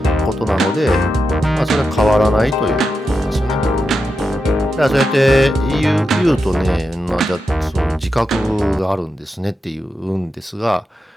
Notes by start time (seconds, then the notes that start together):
Already playing: C3 G3 A#3 D#4
0.04 D#2 A#3 C4 D#4 G4 C5, kick, closed hi-hat
0.19 closed hi-hat
0.32 closed hi-hat
0.47 D#2, closed hi-hat
0.59 A#3 C4 D#4 G4 A#4, snare, clap, closed hi-hat
0.74 closed hi-hat
0.87 F2 A#3 C4 D#4 G4 A#4, kick, open hi-hat
0.94 C5
1.02 closed hi-hat
1.15 kick, closed hi-hat
1.29 D#2, closed hi-hat
1.42 D#3, kick, closed hi-hat
1.57 closed hi-hat
1.69 D#2, snare, clap, closed hi-hat
1.84 closed hi-hat
1.97 G#1 G#3 C4 D#4 G4 A#4, kick, open hi-hat
2.12 closed hi-hat
2.25 kick, closed hi-hat
2.40 closed hi-hat
2.52 G#3 C4 D#4 G4 C5, closed hi-hat
2.67 A#1, closed hi-hat
2.80 snare, clap, closed hi-hat
2.95 closed hi-hat
3.07 G1, kick, open hi-hat
3.22 closed hi-hat
3.35 kick, closed hi-hat
3.49 G#3 C4 D#4 G4 A#4, closed hi-hat
3.63 G#1, kick, closed hi-hat
3.78 closed hi-hat
3.90 A#1, snare, clap, closed hi-hat
4.05 closed hi-hat
4.17 G1 C4 G4 C5, open hi-hat
4.32 G4 C5, closed hi-hat
4.44 G#1 G#3 C4 D#4 G4 A#4, kick, closed hi-hat
4.60 closed hi-hat
4.73 closed hi-hat
4.87 G#1, closed hi-hat
5.00 G#3 C4 D#4 G4 C5, snare, clap, closed hi-hat
5.15 closed hi-hat
5.27 G#1 G#3 C4 D#4 G4 A#4, kick, open hi-hat
5.42 closed hi-hat
5.55 kick, closed hi-hat
5.70 G#1, closed hi-hat
5.83 G#2, closed hi-hat
5.98 closed hi-hat
6.10 G#2, snare, clap, closed hi-hat
6.25 A#1, closed hi-hat
6.38 kick, open hi-hat
6.52 D2, closed hi-hat
6.65 D#2, kick, closed hi-hat
6.80 closed hi-hat
6.92 closed hi-hat
7.07 A#1, closed hi-hat
7.20 snare, clap, closed hi-hat
7.35 closed hi-hat
7.48 D#2, kick, closed hi-hat
7.62 closed hi-hat
7.75 D#2, kick, closed hi-hat
7.90 closed hi-hat
8.03 kick, closed hi-hat
8.18 closed hi-hat
8.30 A#1, snare, clap, closed hi-hat
8.45 closed hi-hat
8.59 D2, closed hi-hat
8.73 closed hi-hat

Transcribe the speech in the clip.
ことなので、まあそれは変わらないということですよね。だからそうやって言う言うとね、ま、じゃそう自覚があるんですねって言うんですが、